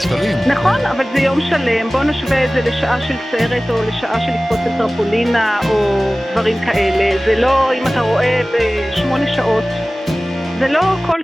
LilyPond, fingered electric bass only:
\new Staff \with { instrumentName = "Fingered electric bass" } { \clef bass \time 6/8 \key bes \dorian \tempo 4. = 54 bes,,4. f,4 d,8 | ees,4. bes,,4 e,8 | f,4. c,4 f,8 | des,4. aes,,4 des,8 |
bes,,4. f,4 bes,,8 | }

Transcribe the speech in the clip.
שקלים. נכון, כן. אבל זה יום שלם, בוא נשווה את זה לשעה של סרט או לשעה של לקפוץ על טרמפולינה או דברים כאלה. זה לא, אם אתה רואה בשמונה שעות, זה לא כל